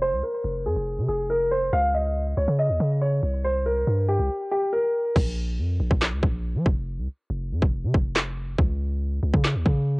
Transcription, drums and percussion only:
5.16 kick loud
5.16 crash loud
5.91 kick medium
6.02 snare loud
6.02 clap medium
6.23 kick loud
6.66 kick loud
7.62 kick loud
7.94 kick loud
8.16 snare loud
8.16 clap medium
8.59 kick loud
9.34 kick loud
9.44 snare loud
9.44 clap medium
9.66 kick loud

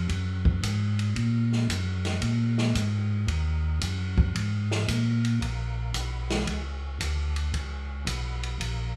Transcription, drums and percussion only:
0.09 kick soft
0.09 ride medium
0.45 kick medium
0.63 kick soft
0.63 hi-hat pedal medium
0.63 ride medium
0.99 ride medium
1.16 kick soft
1.16 ride medium
1.53 snare soft
1.69 kick soft
1.69 hi-hat pedal medium
1.69 ride medium
2.05 snare soft
2.05 ride soft
2.22 kick soft
2.22 ride medium
2.58 snare soft
2.75 kick soft
2.75 hi-hat pedal medium
2.75 ride medium
3.28 kick soft
3.28 ride medium
3.81 kick soft
3.81 hi-hat pedal medium
3.81 ride medium
4.18 kick medium
4.35 kick soft
4.35 ride medium
4.71 snare medium
4.88 kick soft
4.88 hi-hat pedal medium
4.88 ride medium
5.25 ride soft
5.41 kick soft
5.41 ride medium
5.94 kick soft
5.94 hi-hat pedal medium
5.94 ride medium
6.30 snare medium
6.30 ride soft
6.47 kick soft
6.47 ride medium
7.00 kick soft
7.00 hi-hat pedal medium
7.00 ride medium
7.36 ride soft
7.54 kick soft
7.54 ride medium
8.07 kick soft
8.07 hi-hat pedal medium
8.07 ride medium
8.43 ride medium
8.60 kick soft
8.60 ride medium

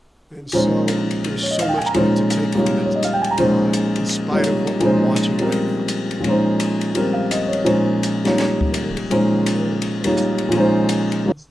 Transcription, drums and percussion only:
0.52 ride soft
0.88 hi-hat pedal soft
0.88 ride medium
1.11 ride soft
1.24 ride soft
1.46 ride soft
1.59 hi-hat pedal soft
1.59 ride medium
1.81 ride soft
1.94 ride soft
2.30 hi-hat pedal medium
2.30 ride medium
2.52 ride soft
2.66 ride soft
3.03 hi-hat pedal soft
3.03 ride soft
3.24 ride soft
3.38 ride soft
3.73 hi-hat pedal medium
3.73 ride soft
3.96 ride soft
4.09 ride soft
4.44 hi-hat pedal medium
4.44 ride medium
4.67 ride soft
4.80 ride soft
5.16 hi-hat pedal soft
5.16 ride medium
5.39 ride soft
5.52 ride soft
5.88 hi-hat pedal soft
5.88 ride medium
6.11 ride soft
6.24 ride soft
6.60 hi-hat pedal medium
6.60 ride medium
6.81 ride soft
6.95 ride soft
7.31 hi-hat pedal medium
7.31 ride medium
7.53 ride soft
7.66 ride soft
8.03 hi-hat pedal medium
8.03 ride medium
8.25 snare soft
8.25 ride soft
8.38 snare soft
8.38 ride soft
8.61 kick soft
8.74 hi-hat pedal soft
8.74 ride medium
8.97 ride soft
9.11 ride soft
9.46 hi-hat pedal soft
9.46 ride medium
9.82 ride soft
10.04 ride medium
10.17 hi-hat pedal soft
10.38 ride soft
10.52 ride medium
10.89 hi-hat pedal medium
10.89 ride medium
11.12 ride soft

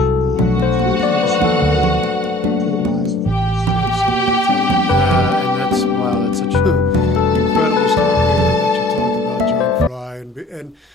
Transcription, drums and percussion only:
0.39 muted conga soft
0.39 low conga medium
0.59 muted conga soft
0.79 high conga medium
1.00 high conga medium
1.42 muted conga soft
1.42 high conga medium
1.42 low conga medium
1.83 low conga medium
2.03 muted conga soft
2.24 muted conga soft
2.44 high conga medium
2.85 muted conga soft
2.85 high conga medium
3.05 muted conga soft
3.67 muted conga soft
3.67 low conga medium
3.87 muted conga soft
4.08 high conga medium
4.28 high conga medium
4.70 muted conga soft
4.70 high conga medium
4.70 low conga medium
5.11 low conga medium
5.32 muted conga soft
5.71 high conga medium
6.13 muted conga soft
6.13 high conga medium
6.33 muted conga soft
6.94 muted conga soft
6.94 low conga medium
7.15 muted conga soft
7.35 high conga medium
7.55 high conga medium
7.97 muted conga soft
7.97 high conga medium
7.97 low conga medium
8.38 low conga medium
8.98 high conga medium
9.40 muted conga soft
9.40 high conga medium
9.81 high conga soft

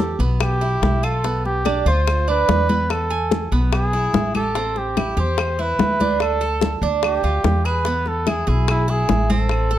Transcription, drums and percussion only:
0.20 high bongo soft
0.20 high conga soft
0.41 high bongo medium
0.41 high conga soft
0.41 claves medium
0.62 high bongo soft
0.62 high conga soft
0.83 high bongo medium
0.83 low bongo medium
0.83 high conga medium
1.04 claves medium
1.24 high bongo medium
1.24 high conga soft
1.45 high bongo soft
1.45 high conga soft
1.66 high bongo medium
1.66 high conga medium
1.66 claves medium
1.87 high bongo soft
2.07 high bongo medium
2.07 high conga soft
2.07 claves medium
2.29 high conga soft
2.49 high bongo medium
2.49 low bongo medium
2.49 high conga medium
2.69 high bongo soft
2.69 high conga medium
2.90 high bongo medium
2.90 high conga soft
2.90 claves medium
3.11 high bongo soft
3.11 high conga soft
3.31 high bongo medium
3.31 high conga medium
3.52 high bongo soft
3.52 high conga soft
3.73 high bongo medium
3.73 high conga soft
3.73 claves medium
3.93 high bongo soft
3.93 high conga soft
4.14 high bongo medium
4.14 low bongo medium
4.14 high conga medium
4.35 high conga medium
4.35 claves medium
4.55 high bongo medium
4.55 high conga soft
4.76 high bongo soft
4.76 high conga soft
4.97 high bongo medium
4.97 high conga medium
4.97 claves medium
5.18 high bongo soft
5.38 high bongo medium
5.38 high conga soft
5.38 claves medium
5.59 high conga soft
5.79 high bongo medium
5.79 low bongo medium
5.79 high conga medium
6.00 high bongo soft
6.00 high conga medium
6.20 high bongo medium
6.20 high conga soft
6.20 claves medium
6.41 high bongo soft
6.41 high conga soft
6.61 high bongo soft
6.61 high conga medium
6.82 high bongo soft
6.82 high conga soft
7.03 high bongo medium
7.03 high conga soft
7.03 claves medium
7.23 high bongo soft
7.23 high conga soft
7.44 high bongo medium
7.44 low bongo medium
7.44 high conga medium
7.66 claves medium
7.85 high bongo medium
7.85 high conga soft
8.06 high bongo soft
8.06 high conga soft
8.27 high bongo soft
8.27 high conga medium
8.27 claves medium
8.48 high bongo soft
8.68 high bongo medium
8.68 high conga soft
8.68 claves medium
8.89 high conga soft
9.09 high bongo medium
9.09 low bongo medium
9.09 high conga medium
9.30 high bongo soft
9.30 high conga medium
9.49 high bongo medium
9.49 high conga soft
9.49 claves medium
9.71 high bongo soft
9.71 high conga soft

